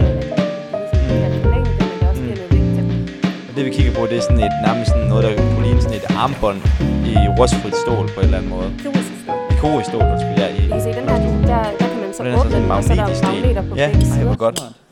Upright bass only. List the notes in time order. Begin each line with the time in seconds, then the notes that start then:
Already playing: C2
1.09 F1
1.44 F1
2.16 F#1
2.51 A#1
4.30 D2
5.02 C2
5.37 G#1
6.80 C#2
7.16 B1
7.88 G#1
8.23 F#1
10.01 A#1
10.73 G#1
11.08 C#2
12.51 F#1
12.87 E1
13.58 F#1
13.94 B1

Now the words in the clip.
at de ligesom Mm. kan forlænge dem, men der også Mm. giver noget vægt til dem. Og det vi kigger på, det er sådan et, nærmest sådan noget, der kunne ligne sådan et armbånd i rustfrit stål på en eller anden måde. Kirurgisk stål. I kirurgisk stål, undskyld, ja. I, I kan se, dem her, der, der kan man så den åbne sådan dem, og så er der magneter på ja, begge ej, sider. hvor godt.